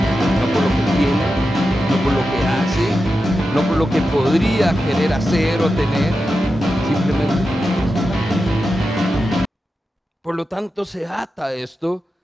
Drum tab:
CC |x---x---x-------|----------------|x---------------|----------------|
HH |----------------|o---o-----------|----o---o---o---|o---o---o---o---|
SD |--o---o---o-o---|--o---o-o---o-o-|--o---o---o---o-|--o---o---o---o-|
FT |--------------o-|----------------|----------------|----------------|
BD |o--oo---o--oo---|o---o---o---o---|o---o--oo---o--o|o---o--oo---o--o|

CC |----------------|----------------|----------------|
HH |o---o---o---o---|o---o---o---o---|o---o---o---o---|
SD |--o---o---o---o-|--o---o---o---o-|--o---o---o---o-|
FT |----------------|----------------|----------------|
BD |o---o--oo---o--o|o---o--oo---o--o|o---o--oo---o--o|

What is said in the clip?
No por lo que tiene, no por lo que hace, no por lo que podría querer hacer o tener, simplemente porque Dios está con usted. Por lo tanto, se ata esto